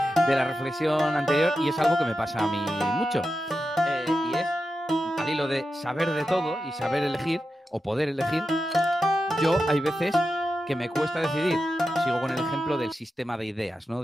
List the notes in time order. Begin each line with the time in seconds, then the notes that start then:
Already playing: G4
0.16 F4
0.99 F4
1.28 D4
1.56 E4
1.78 G4
1.84 F4
2.39 E4
2.67 D4
2.80 B3
3.24 E4
3.51 D4
3.77 F4
4.07 E4
4.33 F4
4.89 E4
5.18 D4
6.00 D4
6.20 A3
6.28 B3
6.81 C4
8.21 F4
8.49 E4
8.75 F4
9.02 G4
9.30 A4
9.38 A4
9.44 A4
9.52 A4
9.60 A4
9.67 A4
9.86 G4
10.14 F4
10.96 F4
11.24 D4
11.51 E4
11.80 F4
11.87 E4
11.96 F4
12.28 F4
12.37 E4